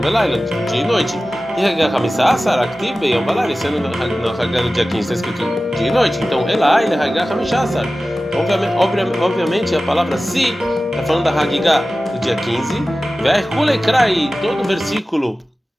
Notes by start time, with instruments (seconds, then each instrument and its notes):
Already playing: fingered electric bass D2, grand piano F3 F4
0.03 high bongo, high conga, high timbale
0.19 grand piano F3 F4, vibraphone A#4 D5, high bongo, high conga, high timbale
0.35 high bongo, high conga
0.51 fingered electric bass A1, grand piano F3 F4, vibraphone C5 E5, high bongo, high conga, high timbale
0.67 grand piano A3 A4, vibraphone D5 F5, high bongo, high conga
0.84 grand piano F3 F4, high conga, high timbale
0.99 fingered electric bass C2, high bongo, low bongo, high conga, high timbale, low timbale
1.11 vibraphone A5
1.16 grand piano G3 G4, vibraphone E5 G5, high bongo, high conga
1.32 grand piano E3 E4, high bongo, high conga, high timbale
1.48 grand piano G3 G4, high conga, high timbale
1.65 high bongo, high conga
1.81 fingered electric bass G2, grand piano E3 E4, high bongo, high timbale
1.98 high bongo, high conga, high timbale
2.14 grand piano C4 C5, high bongo, high conga, low timbale
2.30 fingered electric bass C2, high bongo, low bongo, high conga, low timbale
2.47 grand piano E3 E4, high bongo, high conga, low timbale
2.63 high bongo, high conga, high timbale
2.79 grand piano G3 G4, high bongo, high conga, high timbale
2.96 high bongo, high conga
3.11 fingered electric bass G2, grand piano E3 E4, high bongo, high conga, high timbale
3.28 grand piano G3 G4, high bongo, high conga
3.44 grand piano E3 E4, high conga, high timbale
3.61 fingered electric bass F2, high bongo, low bongo, high conga, high timbale
3.77 grand piano A3 A4, high bongo, high conga
3.94 grand piano F3 F4, high bongo, high conga, high timbale
4.10 grand piano A3 A4, high conga, high timbale
4.26 high bongo, high conga
4.42 fingered electric bass F2, grand piano F3 F4, high bongo, high timbale
4.59 high bongo, high conga, high timbale
4.75 grand piano C4 C5, high bongo, high conga, high timbale
4.91 fingered electric bass G2, high bongo, low bongo, high conga
5.08 grand piano F3 F4, high bongo, high conga
5.24 high bongo, high conga, high timbale
5.40 grand piano A#3 A#4, vibraphone A#4 D5, high bongo, high conga, high timbale
5.57 high bongo, high conga
5.72 fingered electric bass D2, grand piano F3 F4, vibraphone C5 E5, high bongo, high conga, high timbale
5.89 grand piano A#3 A#4, high bongo, high conga
6.05 grand piano F3 F4, vibraphone A#4 D5, high conga, high timbale
6.21 fingered electric bass C2, vibraphone A#4 E5, high bongo, low bongo, high conga, high timbale, low timbale
6.38 grand piano G3 G4, vibraphone A#4 D5, high bongo, high conga
6.54 grand piano E3 E4, vibraphone C5 E5, high bongo, high conga, high timbale
6.65 high timbale
6.70 grand piano G3 G4, high conga
6.86 high bongo, high conga, high timbale
6.97 low timbale
7.02 fingered electric bass G2, grand piano E3 E4, high bongo
7.08 low timbale
7.19 high bongo, high conga
7.30 low timbale
7.36 grand piano C4 C5, high bongo, high conga
7.51 fingered electric bass D2, high bongo, low bongo, high conga, low timbale
7.62 low timbale
7.68 grand piano F3 F4, high bongo, high conga
7.73 low timbale
7.84 high bongo, high conga, high timbale, claves
8.00 grand piano F3 F4, vibraphone A#4 D5, high bongo, high conga, high timbale
8.17 high bongo, high conga
8.32 fingered electric bass A1, grand piano F3 F4, vibraphone C5 E5, high bongo, high conga, high timbale, claves
8.49 grand piano A3 A4, vibraphone D5 F5, high bongo, high conga
8.65 grand piano F3 F4, vibraphone D5 F5, high conga, high timbale
8.81 fingered electric bass A#1, high bongo, low bongo, high conga, high timbale, low timbale, claves
8.98 grand piano A#3 A#4, vibraphone A#4 D5, high bongo, high conga
9.14 grand piano F3 F4, vibraphone A#4 C#5, high bongo, high conga, high timbale, claves
9.30 grand piano A#3 A#4, high conga, high timbale
9.47 high bongo, high conga
9.62 fingered electric bass F2, grand piano F3 F4, high bongo, high timbale
9.79 high bongo, high conga, high timbale, claves
9.95 grand piano C4 C5, high bongo, high conga, high timbale
10.11 fingered electric bass G2, high bongo, low bongo, high conga, low timbale
10.27 grand piano F3 F4, high bongo, high conga
10.44 high bongo, high timbale, claves
10.60 grand piano A#3 A#4, vibraphone A#4 D5, high bongo, high conga, high timbale
10.76 high bongo, high conga
10.92 fingered electric bass D2, grand piano F3 F4, vibraphone C5 E5, high bongo, high conga, high timbale, claves
11.08 grand piano A#3 A#4, vibraphone D5 F5, high bongo, high conga
11.25 grand piano F3 F4, vibraphone A#4 D5, high conga, high timbale
11.41 fingered electric bass C2, high bongo, low bongo, high conga, high timbale, low timbale, claves
11.57 grand piano G3 G4, vibraphone A#4 D5, high bongo, high conga
11.73 grand piano E3 E4, vibraphone C5 E5, high bongo, high conga, high timbale, claves
11.89 grand piano G3 G4, high conga, high timbale
12.06 high bongo, high conga
12.21 fingered electric bass G2, grand piano E3 E4, high bongo, high timbale
12.38 high bongo, high conga, high timbale, claves
12.54 grand piano A#3 A#4, high bongo, high conga, high timbale
12.70 fingered electric bass D2, high bongo, low bongo, high conga
12.86 grand piano E3 E4, high bongo, high conga
13.02 high bongo, high conga, high timbale, claves
13.19 grand piano A3 A4, high bongo, high conga, high timbale
13.35 high bongo, high conga
13.51 fingered electric bass A1, grand piano E3 E4, high bongo, high conga, high timbale, claves
13.67 grand piano A3 A4, high bongo, high conga
13.83 grand piano E3 E4, high conga, high timbale
13.99 fingered electric bass C2, high bongo, low bongo, high conga, high timbale, claves
14.16 grand piano G3 G4, high bongo, high conga
14.32 grand piano D3 D4, high bongo, high conga, high timbale, claves
14.48 grand piano G3 G4, high conga, high timbale
14.64 high bongo, high conga
14.80 fingered electric bass G2, grand piano D3 D4, high bongo, high timbale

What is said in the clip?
Belaila, dia e noite. E Hagigar Hamissasar, Aktiv, Yom Belaila, se na Hagigar do dia 15 está escrito dia e noite. Então, Elai, Hagigar Hamissasar. Então, obviamente, obviamente, a palavra si Está falando da Hagigah do dia 15. Ve'erkulekrai, todo o versículo,